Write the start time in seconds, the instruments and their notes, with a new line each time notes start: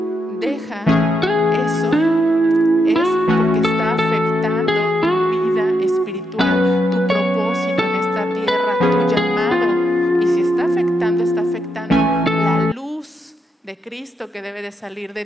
Already playing: synth keys A3 E4 F#4 G#4 B4, lead electric guitar F#4
0.86 synth keys E3 A3 C#4 G#4
1.23 lead electric guitar G#4
1.92 lead electric guitar E4
2.96 lead electric guitar F#4
3.28 synth keys E3 A3 C#4 F#4
3.65 lead electric guitar A4
3.99 lead electric guitar A4
4.68 lead electric guitar G#4
5.03 lead electric guitar F#4
6.39 synth keys F#3 B3 C#4 B4, lead electric guitar B4
7.10 lead electric guitar C#5
7.79 lead electric guitar A4
8.48 lead electric guitar B4
8.80 synth keys F3 B3 C#4 G#4
9.17 lead electric guitar G#4
9.51 lead electric guitar F4
11.90 synth keys E3 A3 C#4 G#5
12.27 lead electric guitar A4